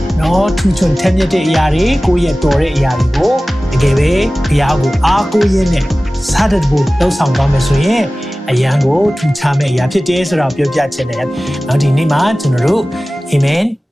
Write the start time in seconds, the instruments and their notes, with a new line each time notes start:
Already playing: analog synth pad F3 C4 F4
0.00 muted conga
0.09 detuned saw bass F1, analog polysynth G#3 C4 D#4 F4 C5, analog synth pad A#4, kick, closed hi-hat, shaker
0.24 muted conga, shaker
0.33 shaker
0.48 detuned saw bass F1, closed hi-hat, muted conga, shaker
0.58 kick, clap, closed hi-hat, shaker
0.73 shaker
0.82 detuned saw bass F1, closed hi-hat, muted conga, shaker
0.96 flute F5, closed hi-hat, shaker
1.06 kick, closed hi-hat, muted conga, high conga, shaker
1.21 detuned saw bass F1, clap, high conga, shaker
1.31 analog polysynth G#3 C4 D#4 F4 C5, flute F5, muted conga, high conga, shaker
1.45 flute F5, closed hi-hat, shaker
1.55 kick, clap, muted conga, shaker
1.70 detuned saw bass F1, shaker
1.79 closed hi-hat, shaker
1.86 closed hi-hat
1.93 closed hi-hat, muted conga, high conga, shaker
2.03 detuned saw bass F1, analog polysynth G#3 C4 D#4 F4 C5, kick, closed hi-hat, high conga, shaker
2.18 muted conga, shaker
2.28 shaker
2.42 detuned saw bass F1, closed hi-hat, muted conga, shaker
2.52 flute D#5, kick, clap, closed hi-hat, shaker
2.67 shaker
2.75 detuned saw bass F1, closed hi-hat, muted conga, high conga, shaker
2.90 flute C5, closed hi-hat, shaker
2.99 kick, closed hi-hat, muted conga, shaker
3.15 detuned saw bass F1, clap, shaker
3.23 muted conga, high conga, shaker
3.39 flute C5, closed hi-hat, shaker
3.48 analog polysynth G#3 C4 D#4 F4 C5, flute C5, kick, clap, muted conga, shaker
3.62 detuned saw bass F1, high conga, shaker
3.72 closed hi-hat, high conga, low conga, shaker
3.80 closed hi-hat
3.87 closed hi-hat, muted conga, shaker
3.97 detuned saw bass F1, analog polysynth G#3 C4 D#4 F4 C5, kick, closed hi-hat, shaker
4.11 muted conga, shaker
4.22 shaker
4.35 detuned saw bass F1, closed hi-hat, muted conga, shaker
4.45 kick, clap, closed hi-hat, shaker
4.59 shaker
4.69 detuned saw bass F1, closed hi-hat, muted conga, shaker
4.84 flute F5, closed hi-hat, shaker
4.92 kick, closed hi-hat, muted conga, high conga, shaker
5.08 detuned saw bass F1, clap, high conga, shaker
5.17 analog polysynth G#3 C4 D#4 F4 C5, flute F5, muted conga, high conga, shaker
5.32 flute F5, closed hi-hat, shaker
5.42 kick, clap, muted conga, shaker
5.56 detuned saw bass F1, shaker
5.66 closed hi-hat, shaker
5.73 closed hi-hat
5.81 closed hi-hat, muted conga, high conga, shaker
5.90 detuned saw bass F1, analog polysynth G#3 C4 D#4 F4 C5, kick, closed hi-hat, high conga, shaker
6.05 muted conga, shaker
6.14 closed hi-hat, shaker
6.28 detuned saw bass F1, closed hi-hat, muted conga, low conga, shaker
6.38 kick, clap, closed hi-hat, shaker
6.53 flute A#5, shaker
6.62 detuned saw bass F1, closed hi-hat, muted conga, high conga, shaker
6.77 flute A#5, closed hi-hat, shaker
6.87 flute G#5, kick, closed hi-hat, muted conga, shaker
7.01 detuned saw bass F1, clap, shaker
7.10 closed hi-hat, muted conga, high conga, shaker
7.26 analog polysynth G#3 C4 D#4 F4 C5, closed hi-hat, shaker
7.35 kick, clap, muted conga, shaker
7.49 detuned saw bass F1, high conga, shaker
7.59 closed hi-hat, high conga, low conga, shaker
7.67 closed hi-hat
7.74 closed hi-hat, muted conga, shaker
7.84 analog synth pad F3 C4 F4 G#4, analog polysynth G#3 C4 D#4 F4 C5, closed hi-hat
7.98 muted conga
8.22 closed hi-hat, muted conga
8.32 closed hi-hat
8.56 closed hi-hat, muted conga
8.71 flute F5, closed hi-hat
8.80 closed hi-hat, muted conga, high conga
8.95 high conga
9.05 analog polysynth G#3 C4 D#4 F4 C5, flute F5, muted conga, high conga
9.19 flute F5, closed hi-hat
9.29 muted conga
9.53 closed hi-hat
9.61 closed hi-hat
9.67 closed hi-hat, muted conga, high conga
9.77 analog polysynth G#3 C4 D#4 F4 C5, closed hi-hat, high conga
9.92 muted conga
10.16 closed hi-hat, muted conga
10.26 flute D#5, closed hi-hat
10.50 closed hi-hat, muted conga, high conga
10.65 flute C5, closed hi-hat
10.74 closed hi-hat, muted conga
10.98 muted conga, high conga
11.13 flute C5, closed hi-hat
11.22 analog polysynth G#3 C4 D#4 F4 C5, flute C5, muted conga
11.37 high conga
11.47 closed hi-hat, high conga, low conga
11.54 closed hi-hat
11.61 closed hi-hat, muted conga
11.71 analog polysynth G#3 C4 D#4 F4 C5, closed hi-hat
11.86 muted conga
12.10 closed hi-hat, muted conga
12.19 closed hi-hat
12.44 closed hi-hat, muted conga
12.58 flute F5, closed hi-hat
12.68 closed hi-hat, muted conga, high conga
12.82 high conga
12.92 analog polysynth G#3 C4 D#4 F4 C5, flute F5, muted conga, high conga
13.06 flute F5, closed hi-hat
13.16 muted conga
13.40 closed hi-hat
13.48 closed hi-hat